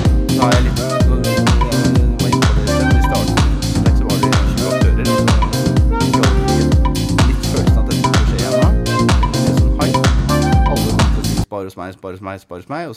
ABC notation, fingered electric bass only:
X:1
M:4/4
L:1/16
Q:"Swing 16ths" 1/4=126
K:Cm
V:1 name="Fingered electric bass" clef=bass
C,, z C, C, C,,2 C,2 B,,,2 B,, B,, B,,, z C, C, | C,, z C, C, C,,2 D,,2 D,,2 =A,,, A,,, D,, z A,,, A,,, | C,, z C, C, C,,2 C,2 B,,,2 B,, B,, B,,, z C, C, | C,, z C, C, C,,2 D,,2 D,,2 =A,,, A,,, D,, z A,,, A,,, |
C,, z C, C, C,,2 C,2 B,,,2 B,, B,, B,,, z C, C, | C,, z C, C, C,,2 D,,2 D,,2 =A,,, A,,, D,, z A,,, A,,, |]